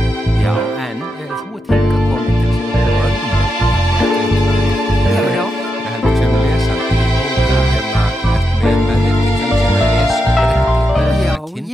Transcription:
Already playing: reed electric piano C4 E4 G4 A4, violin section E4 C5 G5
0.14 muted clean electric guitar stroke
0.26 fingered electric bass A1
0.42 fingered electric bass A2, clean electric guitar E4 G4 C5
0.55 clean electric guitar E4 G4 C5
0.84 muted clean electric guitar stroke
1.00 clean electric guitar E4 G4 D5
1.13 muted clean electric guitar stroke
1.29 clean electric guitar E4 G4 C5
1.42 muted clean electric guitar stroke
1.58 muted clean electric guitar stroke
1.69 fingered electric bass G1, reed electric piano A#3 D4 F4 A4, clean electric guitar F4 A#4 D5, violin section F4 D5 A5
1.87 muted clean electric guitar stroke
1.99 muted clean electric guitar stroke
2.16 clean electric guitar F4 A#4 E5
2.28 fingered electric bass A1, muted clean electric guitar stroke
2.45 muted clean electric guitar stroke
2.74 fingered electric bass A#1, clean electric guitar F4 A#4 D5
2.86 fingered electric bass G1, clean electric guitar F4 A#4 D5
3.15 muted clean electric guitar stroke
3.32 fingered electric bass G1, clean electric guitar F4 A#4 E5
3.44 muted clean electric guitar stroke
3.60 fingered electric bass A#1, clean electric guitar F4 A#4 D5
3.73 fingered electric bass F1, muted clean electric guitar stroke
3.90 muted clean electric guitar stroke
4.00 reed electric piano A#3 D4 F4 G#4, clean electric guitar F4 A#4 D5
4.10 reed electric piano A4
4.19 muted clean electric guitar stroke
4.31 fingered electric bass G1, muted clean electric guitar stroke
4.47 clean electric guitar F4 A#4 E5
4.59 muted clean electric guitar stroke
4.76 muted clean electric guitar stroke
4.89 fingered electric bass G1
5.05 fingered electric bass G2, clean electric guitar F4 A#4 D5
5.17 clean electric guitar F4 A#4 D5
5.46 muted clean electric guitar stroke
5.63 clean electric guitar F4 A#4 E5
5.75 muted clean electric guitar stroke
5.92 muted clean electric guitar stroke
6.03 fingered electric bass A1, reed electric piano C4 E4 G4 A4, clean electric guitar E4 G4 C5, violin section E4 C5 G5
6.20 clean electric guitar E4 G4 C5
6.32 clean electric guitar E4 G4 C5
6.50 muted clean electric guitar stroke
6.62 muted clean electric guitar stroke
6.79 clean electric guitar E4 G4 D5
6.91 fingered electric bass A1
7.07 muted clean electric guitar stroke
7.37 fingered electric bass A#1, clean electric guitar E4 G4 C5
7.49 fingered electric bass C2, clean electric guitar E4 G4 C5
7.79 muted clean electric guitar stroke
7.94 fingered electric bass A1, clean electric guitar E4 G4 D5
8.06 muted clean electric guitar stroke
8.23 fingered electric bass A1, clean electric guitar E4 G4 C5
8.36 fingered electric bass F1, muted clean electric guitar stroke
8.52 muted clean electric guitar stroke
8.63 fingered electric bass G1, reed electric piano A#3 D4 F4 A4, violin section D4 A#4 F5, clean electric guitar F4 A#4 D5
8.81 muted clean electric guitar stroke
8.93 fingered electric bass G1, muted clean electric guitar stroke
9.10 clean electric guitar F4 A#4 E5
9.23 muted clean electric guitar stroke
9.40 muted clean electric guitar stroke
9.51 fingered electric bass G1, reed electric piano D5
9.68 fingered electric bass G2, clean electric guitar F4 A#4 D5
9.81 fingered electric bass A1, clean electric guitar F4 A#4 D5, reed electric piano E5
9.98 reed electric piano F5
10.10 reed electric piano G5, muted fingered electric bass stroke, muted clean electric guitar stroke
10.27 fingered electric bass A#1, clean electric guitar F4 A#4 E5, reed electric piano G5
10.37 reed electric piano G4 E5 A#5
10.55 fingered electric bass C2, clean electric guitar F4 A#4 D5
10.67 fingered electric bass A#1, reed electric piano C6, muted clean electric guitar stroke
10.85 muted clean electric guitar stroke
10.89 reed electric piano D5
10.95 fingered electric bass C2, reed electric piano D#3 A#3 D#4 D5 D#5, clean electric guitar D#4 A#4 D5, violin section G4 G5
11.14 muted clean electric guitar stroke
11.26 muted clean electric guitar stroke

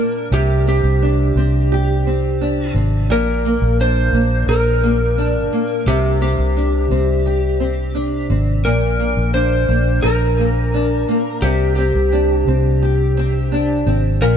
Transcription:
Already playing: nylon-string guitar A#2 A#3 D4 A#4, electric slide guitar A#4
0.32 fingered electric bass C2, nylon-string guitar C3, electric slide guitar G4
0.67 nylon-string guitar C4, electric slide guitar G4
0.84 fingered electric bass C2
1.02 nylon-string guitar D4
1.36 fingered electric bass C2, nylon-string guitar C4
1.72 nylon-string guitar G4
2.07 nylon-string guitar C4
2.41 nylon-string guitar D4
2.74 fingered electric bass G#1, nylon-string guitar C4
3.09 fingered electric bass A#1, nylon-string guitar A#2, electric slide guitar A#4
3.45 nylon-string guitar A#3
3.62 fingered electric bass A#1
3.80 nylon-string guitar D4, electric slide guitar C5
4.13 fingered electric bass A#1, nylon-string guitar A#3
4.47 fingered electric bass A#1, nylon-string guitar A#4, electric slide guitar A#4
4.83 nylon-string guitar A#3
5.18 nylon-string guitar D4
5.53 nylon-string guitar A#3
5.87 fingered electric bass C2, nylon-string guitar C3, electric slide guitar G4
6.21 nylon-string guitar C4, electric slide guitar G4
6.39 fingered electric bass C2
6.57 nylon-string guitar D4
6.91 fingered electric bass C2, nylon-string guitar C4
7.26 nylon-string guitar G4
7.60 nylon-string guitar C4
7.95 nylon-string guitar D4
8.30 fingered electric bass G#1, nylon-string guitar C4
8.65 fingered electric bass A#1, nylon-string guitar A#2, electric slide guitar A#4
8.99 nylon-string guitar A#3
9.17 fingered electric bass A#1
9.34 nylon-string guitar D4, electric slide guitar C5
9.69 fingered electric bass A#1, nylon-string guitar A#3
10.02 fingered electric bass A#1, electric slide guitar A#4, nylon-string guitar A#4
10.39 nylon-string guitar A#3
10.74 nylon-string guitar D4
11.08 nylon-string guitar A#3
11.42 fingered electric bass C2, nylon-string guitar C3, electric slide guitar G4
11.76 nylon-string guitar C4, electric slide guitar G4
11.95 fingered electric bass C2
12.12 nylon-string guitar D4
12.47 fingered electric bass C2, nylon-string guitar C4
12.82 nylon-string guitar G4
13.17 nylon-string guitar C4
13.52 nylon-string guitar D4
13.86 fingered electric bass G#1, nylon-string guitar C4
14.21 fingered electric bass A#1, nylon-string guitar A#2, electric slide guitar A#4

